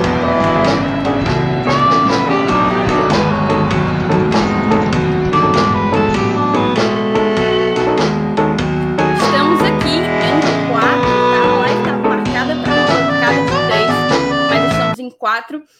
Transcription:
Already playing: B3
0.03 E1 E2 B2 G#3 D4 E4, kick, ride
0.24 E3
0.43 G#1 E2 B2 F#4 G#4, ride
0.55 D4 F#4 G#4
0.64 A1 E2 C#3, snare, ride
1.04 A1 E2 C#3 D4 F#4 G#4, ride
1.26 C#2 E2 B2, kick, snare
1.65 C#2 E2 B2 D4 F#4 G#4 D5, snare
1.86 A1 E2 C#3, snare
2.09 B4, snare
2.26 E2 C#3 D4 F#4 G4 G#4
2.47 B1 B2 F#3 A3 B3 D4 D#4, kick, ride
2.70 G4
2.87 B1 B2 F#3 D#4 A4, ride
2.91 D4
2.98 C#4 D#4 A4
3.09 D#2 B2 G#3 B3, snare, ride
3.31 F#3
3.49 D#2 B2 G#3 C#4 D#4 A4, ride
3.70 D#2 B2 F#3, kick, ride
4.09 D#2 B2 F#3 C#4 D#4 A4, ride
4.31 A1 B2 G#3 A3 B3 D#4, snare, ride
4.70 A1 B2 G#3 C#4 D#4 A4, kick, ride
4.92 D#2 B2 F#3, kick, ride
5.32 D#2 B2 F#3 D#4 A4 D5, snare, ride
5.42 C#4 D#4 A4
5.53 E2 B2 G#3, snare, ride
5.74 B4
5.92 E2 B2 G#3 C#4 D#4 A4, ride
6.14 G#2 B2 F#3 G4, kick, ride
6.36 D4
6.53 G#2 B2 F#3 B3 C#4 D#4 G#4, ride
6.75 B2 G#3 A3, snare, ride
6.95 A3
7.14 B2 G#3 C#4 D#4 A4, kick, ride
7.36 B1 B2 F#3 A3 B3 F#4, kick, ride
7.75 B1 B2 F#3 D#4 A4, snare, ride
7.86 C#4 D#4 A4
7.97 D#2 B2 G#3, snare, ride
8.37 D#2 B2 G#3 C#4 D#4 A4, ride
8.58 D#2 B2 F#3, kick, ride
8.98 D#2 B2 F#3 C#4 D#4 G#4 A4, ride
9.19 A1 B2 G#3 A3 B3 D#4 F#4, snare, ride
9.59 D#2 B2 G#3 B3 C#4 D#4 A4, kick, ride
9.80 E1 E2 B2 G#3 D4 E4, kick, ride
10.19 G#1 E2 B2 F#4 G#4, snare, ride
10.31 D4 F#4 G#4
10.41 A1 E2 C#3, snare, ride
10.81 A1 E2 C#3 B3 D4 F#4 G#4, ride
11.02 B1 B2 F#3 B3 D#4 A4, kick, snare
11.42 G#2 B2 F#3 C#4 D#4 A4, kick
11.63 B2 G#3, snare
11.84 floor tom
12.04 B2 G#3 C#4 D#4 A4
12.25 E1 E2 B2, kick, crash
12.65 E1 E2 B2 F#4 G#4, kick, closed hi-hat
12.70 D5
12.76 D4 F#4 G#4
12.86 G#1 E2 C#3 E5, snare, closed hi-hat
13.10 D5
13.26 G#1 E2 C#3 D4 F#4 G#4 B4, closed hi-hat
13.47 G#1 E2 B2, kick, snare, closed hi-hat
13.51 D5
13.71 A4 C#5 E5
13.87 G#1 E2 B2 D4 F#4 G#4, snare, closed hi-hat
13.92 D5
14.09 D2 E2 C#3, snare, closed hi-hat
14.13 B4
14.32 D5
14.49 G#1 E2 C#3 D4 F#4 G#4, snare, closed hi-hat
14.54 E5
14.70 A1 A2 E3 E5, kick, closed hi-hat

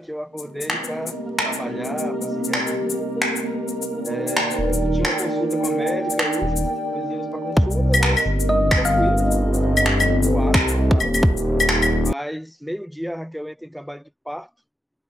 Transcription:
0.24 A#3 C4 G4 A#4 D#5
0.38 shaker
0.61 shaker
0.70 finger snap
0.84 shaker
1.07 shaker
1.39 finger snap
1.53 shaker
1.84 shaker
1.98 shaker
2.21 shaker
2.44 shaker
2.53 finger snap
2.67 shaker
2.90 shaker
3.22 finger snap
3.36 shaker
3.68 shaker
3.82 shaker
3.90 D#4 D5 G5
4.05 shaker
4.28 shaker
4.37 finger snap
4.51 shaker
4.58 D#1
4.73 shaker
5.05 finger snap
5.19 shaker
5.51 shaker
5.64 shaker
5.87 shaker
6.10 shaker
6.19 finger snap
6.33 shaker
6.42 D#1
6.56 shaker
7.56 C2 C4 G4 A#4 D#5, kick
7.71 shaker
7.94 claves, shaker
8.03 finger snap
8.17 claves, shaker
8.25 G1
8.40 shaker
8.49 D#5
8.71 G1, finger snap, kick, claves
8.85 F5, shaker
9.18 shaker
9.31 shaker
9.40 A4
9.54 shaker
9.77 claves, shaker
9.86 finger snap
10.00 claves, shaker
10.08 G1
10.23 shaker
10.54 C2, finger snap, kick
10.68 shaker
10.91 kick
11.00 D#1, claves, shaker
11.14 claves, shaker
11.23 A#3 D#4, kick
11.37 shaker
11.60 claves, shaker
11.69 finger snap
11.82 claves, shaker
11.92 D#1
12.05 shaker

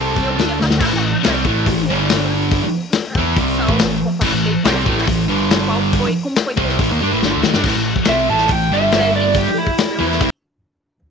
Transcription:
Already playing: C2 C3 G3 C4 A4
0.14 C2 C3 G3 C4, kick, open hi-hat
0.36 D2 D3 A3 D4, snare, open hi-hat
0.59 D2 D3 A3, snare
0.71 snare
0.80 A1 A2 E3, kick, crash
0.92 A1 A2 E3
1.23 C2 C3 G3 C4, snare, open hi-hat
1.45 A1 A2 E3 A3, kick
1.66 A1 A2 E3, kick, open hi-hat
1.90 G1 G2 D3 G3
2.09 snare, open hi-hat
2.52 kick, open hi-hat
2.64 muted distorted electric guitar stroke, muted picked electric bass stroke
2.92 snare, open hi-hat
3.15 E2 E3 B3, kick
3.19 E4
3.37 C2 C3 G3 C4, kick, open hi-hat
3.69 A1 A2 E3, kick
3.79 A1 A2 E3, snare, open hi-hat
4.21 A1 A2 E3, kick, crash
4.33 A1 A2 E3
4.65 C2 C3 G3 C4, snare, open hi-hat
4.86 A1 A2 E3 A3, kick
4.98 snare
5.08 A1 A2 E3, kick, open hi-hat
5.29 G1 G2 D3 G3
5.50 snare, open hi-hat
5.93 kick, open hi-hat
6.04 muted distorted electric guitar stroke, muted picked electric bass stroke
6.36 snare, open hi-hat
6.56 C2 C3 G3 C4, kick
6.69 snare
6.79 A1 A2 E3, kick, open hi-hat
6.90 D#2 D#3 A#3
7.02 G2 G3 D4
7.11 A1 A2 E3
7.23 G1 G2 D3, snare
7.32 D2 D3 A3
7.43 D#2 D#3 A#3, snare
7.54 G2 G3 D4, snare
7.63 A1 A2, kick, crash
7.68 E3
7.76 A1 A2 E3
7.96 kick
8.05 C2 C3 G3 E5, snare, open hi-hat
8.09 C4
8.29 A1 A2 E3 A3 A5
8.38 snare
8.48 A1 A2 E3, kick, open hi-hat
8.53 G5
8.71 G1 G2 D3 G3 E5
8.92 snare, open hi-hat
9.16 D5
9.34 G4, kick, open hi-hat
9.47 muted picked electric bass stroke, muted distorted electric guitar stroke
9.58 E4
9.67 kick
9.78 snare, open hi-hat
9.98 E2 E3 B3 E4
10.12 snare
10.21 C2 C3 G3 C4, kick, open hi-hat

